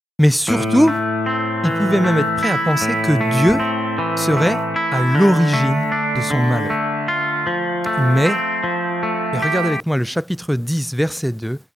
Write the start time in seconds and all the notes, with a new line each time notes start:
0.49 A2
0.88 A3
1.26 C4
1.65 E3
2.04 A3
2.43 E4
2.81 A2
3.21 A3
3.60 C4
3.98 E3
4.37 A3
4.76 E4
5.15 D3
5.53 A3
5.92 D4
6.31 D3
6.70 A3
7.08 F4
7.47 F3
7.86 A3
8.25 C4
8.64 F3
9.03 A3
9.42 G4